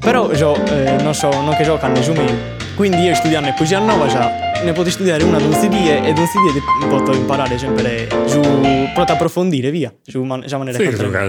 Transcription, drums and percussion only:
0.02 cross-stick, closed hi-hat
0.22 open hi-hat
0.34 ride
0.55 ride
0.67 hi-hat pedal, ride
0.87 ride
0.99 ride
1.32 hi-hat pedal, ride
1.52 ride
1.64 ride
1.96 hi-hat pedal, ride
2.16 ride
2.28 ride
2.60 hi-hat pedal, ride
2.93 ride
3.13 snare
3.25 hi-hat pedal, ride
3.44 ride
3.57 ride
3.90 hi-hat pedal, ride
4.11 ride
4.23 ride
4.55 hi-hat pedal, ride
4.76 ride
4.88 ride
5.20 hi-hat pedal, ride
5.39 snare, ride
5.52 ride
5.72 kick, crash
5.84 hi-hat pedal
6.17 ride
6.49 hi-hat pedal, ride
6.81 ride
7.13 hi-hat pedal, ride
7.33 ride
7.46 ride
7.78 hi-hat pedal, ride
7.98 ride
8.10 ride
8.43 hi-hat pedal, ride
8.63 kick, crash
8.95 kick
9.08 hi-hat pedal, ride

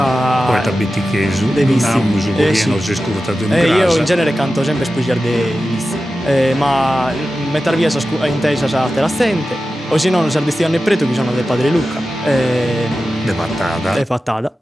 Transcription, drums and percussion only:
0.05 kick, snare, crash
0.63 snare, crash
1.22 kick, snare, crash
1.52 kick
1.80 snare, crash
2.11 kick
2.39 kick, snare, crash
2.97 snare, crash
3.56 kick, snare, crash
3.87 kick
4.16 snare, crash
4.74 kick, snare, crash
5.33 snare, crash
5.91 kick, snare, crash
6.22 kick
6.50 snare, crash
7.10 kick, snare, crash
7.68 snare, crash
8.26 kick, snare, crash
8.56 kick
8.84 snare, crash
11.17 snare
11.31 snare
11.46 snare
11.61 snare
11.76 kick, snare, crash
12.33 kick, snare, crash
12.91 kick, snare, crash
13.49 kick, snare, crash

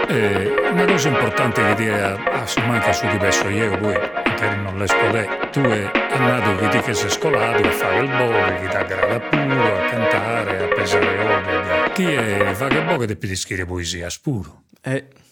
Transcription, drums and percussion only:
0.04 kick, closed hi-hat
0.25 closed hi-hat
0.36 kick
0.46 closed hi-hat
0.58 cross-stick
0.67 closed hi-hat
0.88 snare, closed hi-hat
1.09 closed hi-hat
1.31 closed hi-hat
1.52 closed hi-hat
1.73 kick, closed hi-hat
1.94 closed hi-hat
2.05 kick
2.15 closed hi-hat
2.27 cross-stick
2.36 kick, closed hi-hat
2.57 snare, closed hi-hat
2.78 closed hi-hat
2.99 closed hi-hat
3.21 closed hi-hat
3.41 kick, closed hi-hat
3.63 closed hi-hat
3.74 kick
3.84 closed hi-hat
3.96 cross-stick
4.05 kick, closed hi-hat
4.26 snare, closed hi-hat
4.47 closed hi-hat
4.68 closed hi-hat
4.89 closed hi-hat
5.10 kick, closed hi-hat
5.32 closed hi-hat
5.43 kick
5.53 closed hi-hat
5.64 cross-stick
5.74 kick, closed hi-hat
5.95 snare, closed hi-hat
6.16 closed hi-hat
6.37 closed hi-hat
6.58 closed hi-hat
6.79 kick, closed hi-hat
7.01 closed hi-hat
7.12 kick
7.22 closed hi-hat
7.34 cross-stick
7.43 closed hi-hat
7.64 snare, closed hi-hat
7.85 closed hi-hat
8.06 closed hi-hat
8.28 closed hi-hat
8.49 kick, closed hi-hat
8.70 closed hi-hat
8.81 kick
8.91 closed hi-hat
9.03 cross-stick
9.12 kick, closed hi-hat
9.33 snare, closed hi-hat
9.54 closed hi-hat
9.76 closed hi-hat
9.96 closed hi-hat
10.18 kick, closed hi-hat
10.39 closed hi-hat
10.50 kick
10.60 closed hi-hat
10.72 cross-stick
10.81 closed hi-hat
11.02 snare, closed hi-hat
11.23 closed hi-hat
11.44 closed hi-hat
11.65 closed hi-hat
11.87 kick, closed hi-hat, crash
12.08 closed hi-hat
12.19 kick
12.29 closed hi-hat
12.40 cross-stick
12.50 kick, closed hi-hat
12.71 snare, closed hi-hat
12.92 closed hi-hat

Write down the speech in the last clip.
E una cosa importante che dire ah, su manca su chi penso io poi magari non le spodè tu è andato che ti che sei scolato a fare il boche chi ti aggrada puro a cantare a pesare oghe chi è fa che boche ti pidi scrivere poesia spuro Eh,